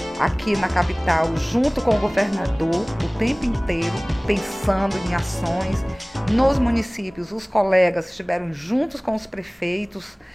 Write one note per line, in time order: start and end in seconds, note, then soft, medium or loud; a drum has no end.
0.00 0.52 F3 medium
0.00 0.52 A3 medium
0.00 0.52 C4 medium
0.00 0.52 D4 medium
0.00 0.10 A4 loud
0.00 2.14 C5 medium
0.00 2.14 E5 medium
0.00 0.25 D6 loud
0.00 open hi-hat medium
0.00 cabasa medium
0.00 shaker medium
0.14 0.23 A4 medium
0.14 muted clean electric guitar stroke soft
0.14 closed hi-hat medium
0.14 cabasa medium
0.14 shaker soft
0.26 0.37 D2 medium
0.26 2.16 E6 medium
0.26 muted clean electric guitar stroke loud
0.26 kick loud
0.26 closed hi-hat medium
0.26 high conga medium
0.26 cabasa soft
0.26 shaker soft
0.41 0.89 D4 medium
0.41 0.89 E4 medium
0.41 0.89 F4 medium
0.41 0.90 C5 loud
0.41 shaker soft
0.54 0.74 F3 loud
0.54 0.75 A3 medium
0.54 0.75 C4 medium
0.54 0.75 D4 medium
0.54 0.75 E4 loud
0.54 0.67 A4 loud
0.54 open hi-hat loud
0.54 low conga medium
0.54 cabasa loud
0.54 shaker medium
0.69 1.16 D2 loud
0.69 1.24 G4 loud
0.69 closed hi-hat medium
0.69 high conga medium
0.69 cabasa soft
0.69 shaker soft
0.82 kick loud
0.82 snare loud
0.82 closed hi-hat medium
0.82 cabasa soft
0.82 shaker soft
0.96 1.33 F3 loud
0.96 1.33 A3 loud
0.96 1.33 C4 medium
0.96 1.34 D4 medium
0.96 1.34 E5 loud
0.96 shaker soft
1.09 open hi-hat medium
1.09 high conga medium
1.09 cabasa loud
1.09 shaker medium
1.24 1.57 A1 medium
1.24 closed hi-hat medium
1.24 cabasa medium
1.24 shaker soft
1.35 1.49 F3 medium
1.35 1.50 A3 medium
1.35 1.50 C4 medium
1.35 1.57 D4 medium
1.35 1.50 D4 medium
1.35 1.57 E4 medium
1.35 1.50 E4 medium
1.35 1.57 F4 medium
1.35 1.58 C5 loud
1.35 kick loud
1.35 closed hi-hat medium
1.35 cabasa soft
1.35 shaker soft
1.51 high conga medium
1.51 shaker soft
1.64 1.78 D1 loud
1.64 open hi-hat loud
1.64 cabasa loud
1.64 shaker medium
1.77 1.89 D2 soft
1.77 2.02 F3 loud
1.77 2.02 A3 medium
1.77 2.02 C4 medium
1.77 2.05 D4 medium
1.77 2.02 D4 medium
1.77 2.06 E4 medium
1.77 2.06 F4 medium
1.77 2.03 F4 loud
1.77 2.06 C5 loud
1.77 closed hi-hat medium
1.77 cabasa medium
1.77 shaker soft
1.91 2.01 D2 medium
1.91 2.15 F4 medium
1.91 kick loud
1.91 snare loud
1.91 closed hi-hat medium
1.91 cabasa soft
1.91 shaker soft
2.05 2.16 F3 medium
2.05 2.16 A3 medium
2.05 2.16 C4 medium
2.05 2.17 D4 medium
2.05 2.17 E4 loud
2.05 high conga medium
2.05 low conga medium
2.05 shaker soft
2.17 2.70 G3 medium
2.17 2.70 A3 medium
2.17 2.70 B3 medium
2.17 2.51 C#4 medium
2.17 2.70 C#4 medium
2.17 2.51 G4 medium
2.17 2.70 G4 loud
2.17 2.51 A4 medium
2.17 6.51 B4 medium
2.17 2.52 B4 loud
2.17 6.50 G5 medium
2.17 6.51 A5 medium
2.17 6.51 C#6 medium
2.17 open hi-hat medium
2.17 cabasa loud
2.17 shaker medium
2.33 2.73 C#4 medium
2.33 closed hi-hat medium
2.33 cabasa soft
2.33 shaker soft
2.45 2.55 A1 loud
2.45 kick loud
2.45 closed hi-hat medium
2.45 high conga medium
2.45 cabasa soft
2.45 shaker soft
2.59 3.07 C#4 medium
2.59 3.07 G4 medium
2.59 3.08 A4 medium
2.59 3.08 B4 loud
2.59 shaker soft
2.73 2.93 G3 loud
2.73 2.93 A3 medium
2.73 2.93 B3 medium
2.73 2.93 C#4 medium
2.73 2.93 E4 loud
2.73 open hi-hat loud
2.73 low conga medium
2.73 cabasa loud
2.73 shaker medium
2.88 3.34 A1 loud
2.88 closed hi-hat medium
2.88 high conga medium
2.88 cabasa medium
2.88 shaker soft
3.00 kick loud
3.00 snare loud
3.00 closed hi-hat medium
3.00 cabasa soft
3.00 shaker soft
3.15 3.51 G3 loud
3.15 3.52 A3 medium
3.15 3.52 B3 medium
3.15 3.52 C#4 loud
3.15 3.52 E4 loud
3.15 shaker soft
3.27 open hi-hat medium
3.27 high conga medium
3.27 cabasa medium
3.27 shaker medium
3.42 3.75 E1 medium
3.42 closed hi-hat medium
3.42 cabasa medium
3.42 shaker soft
3.53 3.68 G3 medium
3.53 3.68 A3 medium
3.53 3.68 B3 medium
3.53 3.75 C#4 medium
3.53 3.68 C#4 medium
3.53 3.68 E4 loud
3.53 3.75 G4 medium
3.53 3.76 A4 medium
3.53 3.76 B4 loud
3.53 kick loud
3.53 closed hi-hat medium
3.53 cabasa soft
3.53 shaker soft
3.69 high conga medium
3.69 shaker soft
3.82 3.96 A2 loud
3.82 4.06 G4 loud
3.82 open hi-hat loud
3.82 cabasa medium
3.82 shaker medium
3.95 4.07 A1 soft
3.95 4.20 G3 loud
3.95 4.21 A3 medium
3.95 4.21 B3 medium
3.95 4.23 C#4 medium
3.95 4.21 C#4 medium
3.95 4.24 G4 medium
3.95 4.21 G4 loud
3.95 4.24 A4 medium
3.95 4.24 B4 loud
3.95 closed hi-hat medium
3.95 low conga medium
3.95 cabasa medium
3.95 shaker soft
4.09 4.19 A1 medium
4.09 kick loud
4.09 snare loud
4.09 closed hi-hat medium
4.09 low conga medium
4.09 cabasa soft
4.09 shaker soft
4.24 4.34 G3 loud
4.24 4.34 A3 medium
4.24 4.35 B3 medium
4.24 4.35 C#4 medium
4.24 4.35 E4 loud
4.24 kick medium
4.24 high conga medium
4.24 shaker soft
4.36 4.88 G3 medium
4.36 4.88 A3 medium
4.36 4.88 B3 medium
4.36 4.88 C#4 medium
4.36 4.88 G4 loud
4.36 4.46 A4 medium
4.36 open hi-hat medium
4.36 cabasa loud
4.36 shaker medium
4.51 4.59 A4 medium
4.51 muted clean electric guitar stroke soft
4.51 closed hi-hat medium
4.51 cabasa medium
4.51 shaker soft
4.63 4.74 A1 loud
4.63 muted clean electric guitar stroke loud
4.63 kick loud
4.63 closed hi-hat medium
4.63 high conga medium
4.63 cabasa soft
4.63 shaker soft
4.78 5.25 C#4 medium
4.78 5.26 G4 medium
4.78 5.26 A4 medium
4.78 5.26 C#5 loud
4.78 shaker soft
4.91 5.11 G3 medium
4.91 5.11 A3 medium
4.91 5.11 B3 medium
4.91 5.11 C#4 medium
4.91 5.11 E4 loud
4.91 5.03 A4 medium
4.91 open hi-hat loud
4.91 low conga medium
4.91 cabasa loud
4.91 shaker medium
5.06 5.52 A1 loud
5.06 closed hi-hat medium
5.06 high conga medium
5.06 cabasa medium
5.06 shaker soft
5.18 kick loud
5.18 snare loud
5.18 closed hi-hat medium
5.18 cabasa soft
5.18 shaker soft
5.33 5.70 G3 loud
5.33 5.70 A3 loud
5.33 5.70 B3 medium
5.33 5.70 C#4 medium
5.33 5.70 E4 loud
5.33 5.43 C#5 medium
5.33 shaker soft
5.45 5.88 C#5 medium
5.45 open hi-hat medium
5.45 high conga medium
5.45 cabasa loud
5.45 shaker medium
5.61 5.93 E1 medium
5.61 closed hi-hat medium
5.61 cabasa medium
5.61 shaker soft
5.72 5.86 G3 medium
5.72 5.86 A3 medium
5.72 5.86 B3 medium
5.72 5.94 C#4 medium
5.72 5.86 C#4 medium
5.72 5.87 E4 loud
5.72 5.94 G4 medium
5.72 5.94 A4 medium
5.72 5.94 C#5 loud
5.72 kick loud
5.72 closed hi-hat medium
5.72 cabasa soft
5.72 shaker soft
5.89 high conga medium
5.89 shaker soft
6.00 open hi-hat loud
6.00 cabasa loud
6.00 shaker medium
6.14 6.54 A1 medium
6.14 6.39 G3 loud
6.14 6.39 A3 medium
6.14 6.39 B3 medium
6.14 6.42 C#4 medium
6.14 6.39 C#4 medium
6.14 6.42 G4 medium
6.14 6.39 G4 loud
6.14 6.42 A4 medium
6.14 6.43 B4 loud
6.14 closed hi-hat medium
6.14 cabasa medium
6.14 shaker soft
6.28 kick loud
6.28 snare loud
6.28 closed hi-hat medium
6.28 cabasa soft
6.28 shaker soft
6.42 6.52 G3 medium
6.42 6.53 A3 medium
6.42 6.53 B3 medium
6.42 6.53 C#4 medium
6.42 6.53 E4 loud
6.42 high conga loud
6.42 low conga medium
6.42 shaker soft
6.53 6.80 D2 loud
6.53 6.75 F3 medium
6.53 6.75 A3 medium
6.53 6.75 C4 medium
6.53 6.80 D4 medium
6.53 6.76 D4 medium
6.53 6.80 E4 medium
6.53 6.76 E4 loud
6.53 6.80 F4 medium
6.53 6.80 C5 medium
6.53 6.80 E5 medium
6.53 6.80 F5 medium
6.53 kick loud
6.53 cabasa loud
6.70 cabasa medium